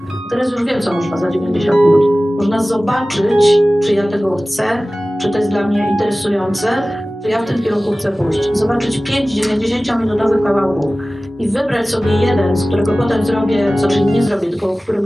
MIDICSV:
0, 0, Header, 1, 2, 480
1, 0, Start_track
1, 0, Key_signature, 6, "major"
1, 0, Tempo, 800000
1, 1033, Time_signature, 4, 2, 24, 8
1, 2472, Tempo, 825309
1, 3912, Tempo, 873362
1, 4392, Tempo, 925926
1, 5832, Tempo, 890208
1, 6792, Tempo, 820793
1, 8107, End_track
2, 0, Start_track
2, 0, Title_t, "Harp"
2, 0, Program_c, 0, 46
2, 0, Note_on_c, 0, 46, 70
2, 0, Note_on_c, 0, 54, 62
2, 0, Note_on_c, 0, 61, 62
2, 0, Note_on_c, 0, 66, 70
2, 0, Note_on_c, 0, 82, 125
2, 0, Note_on_c, 0, 85, 116
2, 59, Note_on_c, 0, 87, 121
2, 432, Note_off_c, 0, 46, 0
2, 439, Note_on_c, 0, 46, 82
2, 457, Note_off_c, 0, 54, 0
2, 465, Note_on_c, 0, 54, 61
2, 486, Note_off_c, 0, 61, 0
2, 493, Note_on_c, 0, 61, 62
2, 509, Note_off_c, 0, 66, 0
2, 516, Note_on_c, 0, 66, 64
2, 541, Note_off_c, 0, 85, 0
2, 548, Note_on_c, 0, 85, 120
2, 884, Note_off_c, 0, 87, 0
2, 923, Note_on_c, 0, 44, 83
2, 947, Note_on_c, 0, 53, 66
2, 968, Note_off_c, 0, 61, 0
2, 975, Note_on_c, 0, 61, 63
2, 996, Note_off_c, 0, 46, 0
2, 1005, Note_on_c, 0, 68, 64
2, 1008, Note_off_c, 0, 54, 0
2, 1030, Note_on_c, 0, 83, 122
2, 1034, Note_off_c, 0, 66, 0
2, 1049, Note_off_c, 0, 82, 0
2, 1738, Note_on_c, 0, 82, 106
2, 1872, Note_off_c, 0, 44, 0
2, 1880, Note_on_c, 0, 44, 69
2, 1897, Note_off_c, 0, 53, 0
2, 1904, Note_on_c, 0, 53, 58
2, 1925, Note_off_c, 0, 61, 0
2, 1932, Note_on_c, 0, 61, 57
2, 1953, Note_off_c, 0, 68, 0
2, 1960, Note_on_c, 0, 68, 60
2, 1985, Note_on_c, 0, 80, 100
2, 2151, Note_off_c, 0, 82, 0
2, 2841, Note_on_c, 0, 46, 77
2, 2861, Note_on_c, 0, 54, 61
2, 2875, Note_off_c, 0, 85, 0
2, 2881, Note_off_c, 0, 61, 0
2, 2888, Note_on_c, 0, 61, 61
2, 2914, Note_on_c, 0, 66, 61
2, 2915, Note_off_c, 0, 44, 0
2, 2927, Note_off_c, 0, 53, 0
2, 2941, Note_on_c, 0, 78, 116
2, 2954, Note_off_c, 0, 68, 0
2, 2965, Note_off_c, 0, 83, 0
2, 2966, Note_off_c, 0, 80, 0
2, 3419, Note_on_c, 0, 80, 105
2, 3804, Note_on_c, 0, 47, 62
2, 3823, Note_off_c, 0, 54, 0
2, 3830, Note_on_c, 0, 54, 47
2, 3851, Note_on_c, 0, 62, 54
2, 3874, Note_off_c, 0, 66, 0
2, 3878, Note_off_c, 0, 46, 0
2, 3881, Note_on_c, 0, 66, 50
2, 3896, Note_off_c, 0, 78, 0
2, 3902, Note_off_c, 0, 61, 0
2, 3903, Note_on_c, 0, 78, 93
2, 4240, Note_off_c, 0, 80, 0
2, 4384, Note_on_c, 0, 73, 84
2, 4624, Note_on_c, 0, 74, 69
2, 4772, Note_on_c, 0, 37, 63
2, 4792, Note_on_c, 0, 58, 49
2, 4795, Note_off_c, 0, 73, 0
2, 4817, Note_on_c, 0, 61, 51
2, 4834, Note_off_c, 0, 66, 0
2, 4840, Note_on_c, 0, 66, 55
2, 4844, Note_off_c, 0, 47, 0
2, 4865, Note_off_c, 0, 62, 0
2, 4865, Note_on_c, 0, 73, 79
2, 4890, Note_off_c, 0, 74, 0
2, 5728, Note_off_c, 0, 37, 0
2, 5734, Note_on_c, 0, 37, 55
2, 5755, Note_on_c, 0, 56, 42
2, 5776, Note_off_c, 0, 61, 0
2, 5782, Note_on_c, 0, 61, 47
2, 5802, Note_on_c, 0, 65, 45
2, 5811, Note_off_c, 0, 58, 0
2, 5815, Note_off_c, 0, 54, 0
2, 5835, Note_off_c, 0, 66, 0
2, 5848, Note_off_c, 0, 78, 0
2, 6759, Note_off_c, 0, 37, 0
2, 6770, Note_off_c, 0, 56, 0
2, 6786, Note_on_c, 0, 30, 86
2, 6790, Note_off_c, 0, 61, 0
2, 6791, Note_on_c, 0, 42, 85
2, 6791, Note_on_c, 0, 70, 112
2, 6795, Note_off_c, 0, 65, 0
2, 6795, Note_on_c, 0, 61, 95
2, 6800, Note_on_c, 0, 66, 87
2, 6941, Note_off_c, 0, 73, 0
2, 6953, Note_on_c, 0, 54, 71
2, 7120, Note_on_c, 0, 58, 55
2, 7280, Note_off_c, 0, 54, 0
2, 7284, Note_off_c, 0, 66, 0
2, 7286, Note_on_c, 0, 54, 70
2, 7287, Note_on_c, 0, 73, 94
2, 7288, Note_off_c, 0, 70, 0
2, 7291, Note_on_c, 0, 66, 79
2, 7295, Note_on_c, 0, 70, 78
2, 7432, Note_off_c, 0, 61, 0
2, 7439, Note_on_c, 0, 61, 63
2, 7595, Note_off_c, 0, 58, 0
2, 7602, Note_on_c, 0, 58, 70
2, 7645, Note_on_c, 0, 77, 95
2, 7749, Note_off_c, 0, 73, 0
2, 7750, Note_off_c, 0, 70, 0
2, 7750, Note_on_c, 0, 78, 99
2, 7753, Note_on_c, 0, 49, 67
2, 7755, Note_on_c, 0, 70, 77
2, 7757, Note_on_c, 0, 73, 73
2, 7841, Note_off_c, 0, 77, 0
2, 7907, Note_off_c, 0, 54, 0
2, 7914, Note_on_c, 0, 54, 73
2, 7990, Note_on_c, 0, 77, 105
2, 8072, Note_off_c, 0, 58, 0
2, 8079, Note_on_c, 0, 58, 67
2, 8107, Note_off_c, 0, 30, 0
2, 8107, Note_off_c, 0, 42, 0
2, 8107, Note_off_c, 0, 49, 0
2, 8107, Note_off_c, 0, 54, 0
2, 8107, Note_off_c, 0, 58, 0
2, 8107, Note_off_c, 0, 61, 0
2, 8107, Note_off_c, 0, 66, 0
2, 8107, Note_off_c, 0, 70, 0
2, 8107, Note_off_c, 0, 73, 0
2, 8107, Note_off_c, 0, 77, 0
2, 8107, Note_off_c, 0, 78, 0
2, 8107, End_track
0, 0, End_of_file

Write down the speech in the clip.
Teraz już wiem, co można za 90 minut. Można zobaczyć, czy ja tego chcę, czy to jest dla mnie interesujące, czy ja w tym kierunku chcę pójść. Zobaczyć 5 90-minutowych kawałków i wybrać sobie jeden, z którego potem zrobię, co czyli nie zrobię, tylko w którym